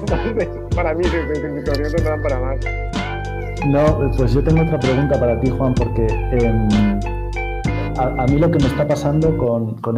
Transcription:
0.07 G1 G3 D4 F4 A4 B4, kick, closed hi-hat
0.11 B4
0.39 F4 A4 D5, closed hi-hat
0.71 G2 F4 A4 B4, kick, snare, closed hi-hat
1.03 D2 G3 D4 F4 A4 B4, snare, closed hi-hat
1.34 F4 A4 B4, closed hi-hat
1.66 G1 F4 A4 D5, closed hi-hat
1.72 D5
1.97 G1 F4 A4 B4 D5, kick, closed hi-hat
2.29 F4 A4 B4, closed hi-hat
2.61 F4 A4 B4, closed hi-hat
2.66 F5
2.93 G1 G3 D4 F4 A4 B4 D5, snare, closed hi-hat
2.99 G5
3.25 F4 A4 B4, closed hi-hat
3.46 F5
3.57 F4 A4 B4, closed hi-hat
3.62 G#5
3.86 G1 F4 A4 B4, kick, closed hi-hat
3.91 D5
4.18 F4 A4, closed hi-hat
4.23 B4
4.50 G2 F4 A4 B4, kick, closed hi-hat
4.57 G5
4.80 D2 G3 D4 F4 A4 B4, snare, closed hi-hat
4.85 B4 G5
5.14 F4 A4 D5, closed hi-hat
5.45 G1 F4 A4 B4, closed hi-hat
5.76 G1 F4 A4 B4, kick, closed hi-hat
5.82 A5
6.08 F4 A4 B4 G5, closed hi-hat
6.37 F4 A4 F#5, closed hi-hat
6.41 B4 G5
6.70 G1 G3 D4 F4 A4 B4 D5, snare, closed hi-hat
6.75 F5
7.02 F4 A4 B4, closed hi-hat
7.06 A5
7.33 F4 A4 B4 G5, closed hi-hat
7.64 G#1 G#3 D4 F4 F5, kick, closed hi-hat
7.68 B4
7.95 D4 F4 G#4, closed hi-hat
8.28 G#2 D4 F4 A#4, kick, snare, closed hi-hat
8.60 D2 G#3 D4 F4 A#4 B4, snare, closed hi-hat
8.89 D4 F4 C#5, closed hi-hat
9.21 G#1 D4 F4 A#4, closed hi-hat

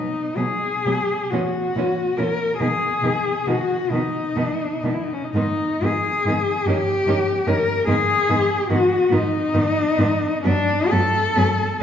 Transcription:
Already playing: D#4
0.37 B2 F#3 B3 G#4
0.86 B2 F#3 B3
1.30 A#2 E3 C#4 F#4
1.76 A#2 E3 C#4
2.17 A#2 E3 C#4 A#4
2.60 B2 D#3 B3 G#4
3.02 B2 D#3 B3
3.46 B2 D#3 B3 F#4
3.91 B2 D#3 B3 D#4
4.36 B2 D#3 B3
4.83 B2 D#3 B3
4.93 E4
5.04 D#4
5.13 C#4
5.24 D#4
5.33 G#2 D#3 B3 D#4
5.81 G#2 D#3 B3 G#4
6.25 G#2 D#3 B3
6.66 G2 D#3 C#4 G4
7.06 G2 D#3 C#4
7.47 G2 D#3 C#4 A#4
7.87 G#2 D#3 B3 G#4
8.29 G#2 D#3 B3
8.70 G#2 D#3 B3 F#4
9.09 G#2 D#3 B3 D#4
9.54 G#2 D#3 B3
9.97 G#2 D#3 B3
10.44 G2 F#3 B3 D4
10.91 G2 F#3 B3 A4
11.35 G2 F#3 B3

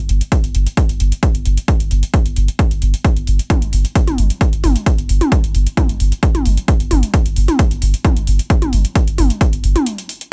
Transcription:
0.09 G1, closed hi-hat
0.21 closed hi-hat
0.32 kick, closed hi-hat
0.44 G1, closed hi-hat
0.55 G1, closed hi-hat
0.67 closed hi-hat
0.77 kick, closed hi-hat
0.89 G1, closed hi-hat
1.00 G1, closed hi-hat
1.12 closed hi-hat
1.23 kick, closed hi-hat
1.35 G1, closed hi-hat
1.45 G1, closed hi-hat
1.57 closed hi-hat
1.68 kick, closed hi-hat
1.80 G1, closed hi-hat
1.91 G1, closed hi-hat
2.03 closed hi-hat
2.14 kick, closed hi-hat
2.26 G1, closed hi-hat
2.36 G1, closed hi-hat
2.48 closed hi-hat
2.59 kick, closed hi-hat
2.71 G1, closed hi-hat
2.82 G1, closed hi-hat
2.94 closed hi-hat
3.05 kick, closed hi-hat
3.16 G1, closed hi-hat
3.27 G1, open hi-hat
3.39 closed hi-hat
3.50 kick, closed hi-hat, mid tom
3.62 G1, closed hi-hat
3.73 G1, open hi-hat
3.85 closed hi-hat
3.95 kick, closed hi-hat
4.07 G1, closed hi-hat, mid tom
4.18 G1, open hi-hat
4.30 closed hi-hat
4.41 kick, closed hi-hat
4.53 G1, closed hi-hat
4.64 G1, open hi-hat, mid tom
4.76 closed hi-hat
4.86 kick, closed hi-hat
4.98 G1, closed hi-hat
5.09 G1, open hi-hat
5.21 closed hi-hat, mid tom
5.32 kick, closed hi-hat
5.44 G1, closed hi-hat
5.55 G1, open hi-hat
5.67 closed hi-hat
5.77 kick, closed hi-hat, mid tom
5.89 G1, closed hi-hat
6.00 G1, open hi-hat
6.12 closed hi-hat
6.23 kick, closed hi-hat
6.35 G1, closed hi-hat, mid tom
6.45 G1, open hi-hat
6.57 closed hi-hat
6.68 kick, closed hi-hat
6.80 G1, closed hi-hat
6.91 G1, open hi-hat, mid tom
7.03 closed hi-hat
7.14 kick, closed hi-hat
7.26 G1, closed hi-hat
7.36 G1, open hi-hat
7.48 closed hi-hat, mid tom
7.59 kick, closed hi-hat
7.71 G1, closed hi-hat
7.82 G1, open hi-hat
7.94 closed hi-hat
8.05 kick, closed hi-hat, mid tom
8.16 G1, closed hi-hat
8.27 G1, open hi-hat
8.39 closed hi-hat
8.50 kick, closed hi-hat
8.62 G1, closed hi-hat, mid tom
8.73 G1, open hi-hat
8.85 closed hi-hat
8.95 kick, closed hi-hat
9.07 G1, closed hi-hat
9.18 G1, open hi-hat, mid tom
9.30 closed hi-hat
9.41 kick, closed hi-hat
9.53 G1, closed hi-hat
9.64 G1, open hi-hat
9.76 closed hi-hat, mid tom
9.86 closed hi-hat
9.98 closed hi-hat
10.09 open hi-hat
10.21 closed hi-hat

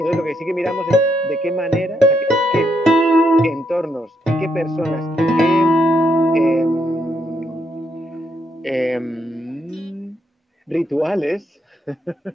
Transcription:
Already playing: E4 B4
0.13 E3
0.66 B4
0.90 E3 C#5
1.72 E3
2.01 C#5
2.30 B4
2.54 E3 G#4
2.86 E4
3.38 B2
4.26 B2 D#3
4.85 D#3
5.18 E3
5.28 B3
5.39 E4

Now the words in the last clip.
entonces lo que sí que miramos es de qué manera, o sea, qué, entornos y qué personas y qué em, em, rituales